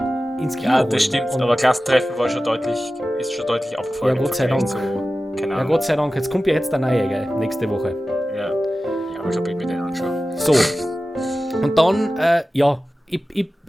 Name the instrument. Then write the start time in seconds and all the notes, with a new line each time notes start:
felt piano
0.00 C4 F5
0.38 F4
0.76 A4
1.12 C5 F5
1.51 A4
1.86 F4 C5
2.25 D4 E5
2.62 F4 D5
3.00 A4 C5
3.39 D5
3.79 A4
4.16 F4 C5
4.54 G3 B4
4.95 D4
5.33 G4
5.72 D5 F5
6.12 G4
6.50 D4 C5
6.88 C4 E5
7.27 E4 D5
7.67 G4 C5
8.07 C5 D5
8.46 G4 D5
8.84 E4 C5
9.23 F3 A4
9.63 C4
10.00 F4 C5
10.37 A4 D5
10.78 F4
11.15 C4 C5
11.53 A3 A4
11.91 C4 A4